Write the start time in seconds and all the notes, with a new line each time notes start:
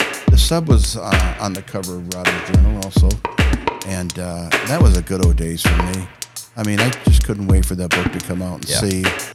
0.13 open hi-hat
0.28 kick
0.49 closed hi-hat
0.70 kick
0.84 closed hi-hat
1.13 kick, clap
1.20 closed hi-hat
1.55 closed hi-hat
1.83 open hi-hat
2.12 closed hi-hat
2.26 clap
2.54 kick, closed hi-hat
2.83 closed hi-hat
2.97 kick
3.11 closed hi-hat
3.25 percussion blips
3.39 kick, clap
3.53 closed hi-hat, percussion blips
3.67 percussion blips
3.82 closed hi-hat
4.10 closed hi-hat
4.52 clap, closed hi-hat
4.67 open hi-hat
4.81 kick
4.95 closed hi-hat
5.23 kick, closed hi-hat
5.65 kick, clap, closed hi-hat
5.80 percussion blips
5.94 closed hi-hat
6.22 closed hi-hat
6.36 open hi-hat
6.65 closed hi-hat
6.79 clap
6.93 closed hi-hat
7.07 kick
7.21 closed hi-hat
7.49 kick
7.63 closed hi-hat
7.92 clap, closed hi-hat
8.06 percussion blips
8.20 closed hi-hat
8.63 closed hi-hat
8.91 closed hi-hat
9.05 clap
9.19 open hi-hat